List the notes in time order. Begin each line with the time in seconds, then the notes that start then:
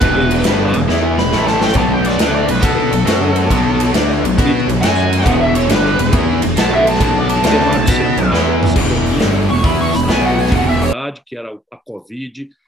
Already playing: B4
0.01 E1 E2 B2 E3 D#4 G4 A4, kick, ride
0.16 D4 F#4 G#4
0.31 ride
0.44 G1 G2 D3 G3, snare, ride
0.74 E1 E2 B2, ride
0.88 E2 E3 B3 E4, snare
1.18 E1 E2 B2 B5, snare
1.32 A1 A2 E3 A3 E4 A4, snare
1.47 A5, snare
1.61 G5, snare
1.68 snare
1.74 B1 B2 F#3 B3 C#4 D#4 A4 A5, kick, ride
1.93 G5
2.05 D5, ride
2.18 D2 D3 A3 D4, snare, ride
2.22 B4
2.35 D5
2.47 B1 B2 F#3 B4, ride
2.62 B2 B3 F#4 A4 B4, kick, ride
2.92 B1 B2 F#3, ride
3.05 F#2 F#3 C#4 F#4 C#5, snare, ride
3.36 ride
3.50 B1 B2 F#3 B3 D#4 A4 C#5, kick, ride
3.80 ride
3.94 D2 D3 A3 D4, snare, ride
4.11 snare
4.24 B1 B2 F#3, ride
4.38 B2 B3 F#4 B4, kick, ride
4.68 B1 B2 F#3, ride
4.82 F#2 F#3 C#4 F#4 C#5 G#5, snare, ride
5.13 ride
5.21 E2 F#5, snare
5.25 E1 B2 E3 D4 F#4 G#4, kick, ride
5.41 E5
5.55 C#5, ride
5.69 G1 G2 D3 G3 B4, snare, ride
5.86 snare
5.98 E1 E2 B2, ride
6.12 E2 E3 B3 E4, kick, ride
6.42 E1 E2 B2, ride
6.56 B1 B2 F#3 B3 F#4 B4 A5, snare, ride
6.74 E5
6.87 A5, ride
6.95 snare
7.00 B1 B2 F#3 B3 C#4 D#4 A4 A5, kick, ride
7.18 D5
7.29 A5, ride
7.44 D2 D3 A3 D4 A5, snare, ride
7.60 snare
7.73 B1 B2 F#3, ride
7.87 B2 B3 F#4 B4, kick, ride
8.17 B1 B2 F#3, ride
8.32 E2 E3 B3 E4 B4, snare
8.63 mid tom
8.70 floor tom
8.76 E1 E2 B2 E3 D4 F#4 G#4, kick, crash
9.06 open hi-hat
9.19 G1 G2 D3 G3, snare, open hi-hat
9.49 E1 E2 B2 C#6, open hi-hat
9.64 E2 E3 B3 E4 B5, kick, open hi-hat
9.81 C#6
9.93 E1 E2 B2 B5, open hi-hat
10.07 B1 B2 F#3 B3 F#4 B4 G#5, snare, open hi-hat
10.25 F#5
10.39 G#5, open hi-hat
10.47 snare
10.52 E1 E2 B2 E3 D4 F#4 G#4 F#5, kick, open hi-hat
10.68 E5
10.82 C#5, open hi-hat